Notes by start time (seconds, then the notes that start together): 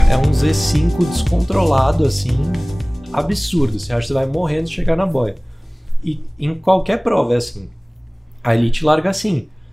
Already playing: A1
0.00 G5
0.12 closed hi-hat, cabasa
0.24 G1 F3 B3 D4 G4, kick, closed hi-hat, cabasa
0.38 closed hi-hat, cabasa
0.49 finger snap, open hi-hat
0.63 G1, closed hi-hat, cabasa
0.75 kick, closed hi-hat, cabasa
0.89 closed hi-hat, cabasa
1.01 F3 B3 D4 G4, open hi-hat
1.15 D1, closed hi-hat, cabasa
1.27 kick, closed hi-hat, cabasa
1.40 closed hi-hat, cabasa
1.52 G1, open hi-hat
1.66 closed hi-hat, cabasa
1.78 kick, closed hi-hat, cabasa
1.92 G1, closed hi-hat, cabasa
2.05 open hi-hat
2.17 closed hi-hat, cabasa
2.28 G1 F3 B3 D4 G4, kick, closed hi-hat, cabasa
2.43 closed hi-hat, cabasa
2.54 finger snap, open hi-hat
2.68 G1, closed hi-hat, cabasa
2.80 kick, closed hi-hat, cabasa
2.94 closed hi-hat, cabasa
3.06 F3 B3 D4 G4, open hi-hat
3.20 D1, closed hi-hat, cabasa
3.31 kick, closed hi-hat, cabasa
3.46 closed hi-hat, cabasa
3.57 G1, open hi-hat
3.72 closed hi-hat, cabasa
3.83 kick, closed hi-hat, cabasa
3.97 G1, closed hi-hat, cabasa
4.08 open hi-hat
4.22 closed hi-hat, cabasa
4.33 A1 E3 A3 C#4 G4, kick, closed hi-hat, cabasa
4.48 closed hi-hat, cabasa
4.59 finger snap, open hi-hat
4.74 A1, closed hi-hat, cabasa
4.85 kick, closed hi-hat, cabasa
5.00 closed hi-hat, cabasa
5.10 E3 A3 C#4 G4, open hi-hat
5.25 E1, closed hi-hat, cabasa
5.37 kick, closed hi-hat, cabasa
5.50 closed hi-hat, cabasa
5.62 A1, open hi-hat
5.76 closed hi-hat, cabasa
5.88 kick, closed hi-hat, cabasa
6.02 A1, closed hi-hat, cabasa
6.13 open hi-hat
6.28 closed hi-hat, cabasa
6.38 A1 E3 A3 C#4 G4, kick, closed hi-hat, cabasa
6.53 closed hi-hat, cabasa
6.65 finger snap, open hi-hat
6.79 A1, closed hi-hat, cabasa
6.89 kick, closed hi-hat, cabasa
7.05 closed hi-hat, cabasa
7.16 E3 A3 C#4 G4, open hi-hat
7.30 E1, closed hi-hat, cabasa
7.42 kick, closed hi-hat, cabasa
7.56 closed hi-hat, cabasa
7.67 A1, open hi-hat
7.82 closed hi-hat, cabasa
7.93 kick, closed hi-hat, cabasa
8.06 E1, finger snap, closed hi-hat, cabasa
8.18 open hi-hat
8.33 closed hi-hat, cabasa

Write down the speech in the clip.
é um Z5 descontrolado, assim, absurdo. Você acha que você vai morrendo de chegar na boia. E em qualquer prova é assim. A elite larga assim,